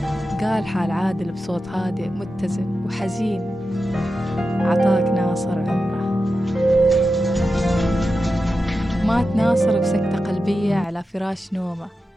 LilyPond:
<<
  \new Staff \with { instrumentName = "Harp" } { \time 4/4 \key ees \major \tempo 4 = 69 g''2. <bes' f''>4 | <g' ees''>8 <aes' f''>16 <c'' aes''>16 <bes' g''>4 <g' ees''>4 <ees' c''>4 | <d' bes'>2~ <d' bes'>16 <ees' c''>16 <f' d''>16 <aes' f''>16 <g' ees''>4 | }
  \new Staff \with { instrumentName = "Harp" } { \clef bass \time 4/4 \key ees \major <ees, bes>16 bes,16 g16 bes16 g'16 bes16 g16 bes,16 ees,16 g16 bes,16 bes16 g'16 bes16 g16 bes,16 | ees,16 bes,16 g16 bes16 ees'16 bes16 g16 bes,16 ees,16 g16 bes,16 bes8 bes16 g16 bes,16 | f,16 f16 aes16 bes16 d'16 bes16 aes16 f16 g,16 ees16 g16 bes16 ees'16 bes16 g16 ees16 | }
>>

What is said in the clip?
قال حال عادل بصوت هادئ متزن وحزين. عطاك ناصر عمره. مات ناصر بسكتة قلبية على فراش نومه